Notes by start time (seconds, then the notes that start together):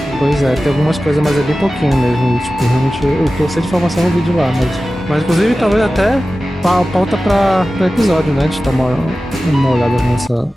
Already playing: D1 E2 C#3 E5
0.13 A5
0.31 E2 C#3 E5, kick
0.56 B0 B1 F#2 D5, kick, open hi-hat
0.99 B1 F#2
1.23 C#1 B1 G#2 B4, snare, open hi-hat
1.47 E5
1.66 B1 G#2 F#5
1.90 D1 B1 F#2 A5, kick, open hi-hat
2.14 A5
2.34 B1 F#2
2.58 E1 B1 G#2, snare, open hi-hat
3.01 B1 G#2, kick
3.26 F#1 B1 F#2, kick, open hi-hat
3.69 B1 F#2, snare
3.94 G1 B1 G#2, snare, open hi-hat
4.37 B1 G#2 D5 F#5
4.53 snare
4.60 A1 B1 F#2 B4 E5, kick, open hi-hat
4.84 B4
5.05 B1 F#2
5.29 B1 G#2, snare, open hi-hat
5.72 B1 G#2, kick
5.96 F#1 F#2 C#3, kick, open hi-hat
6.40 F#2 C#3
6.63 G1 F#2 D#3, snare, open hi-hat
7.07 F#2 D#3 C#5 F#5
7.30 A1 F#2 C#3 C#5 E5, kick, open hi-hat
7.51 A#4
7.74 F#2 C#3
7.97 F#1 F#2 D#3, snare, open hi-hat
8.40 F#2 D#3, kick
8.64 E1 E2 B2, kick, open hi-hat
9.07 E2 B2
9.31 F#1 E2 C#3, snare, open hi-hat
9.54 B5
9.74 E2 C#3 A5
9.98 G1 E2 B2, kick, open hi-hat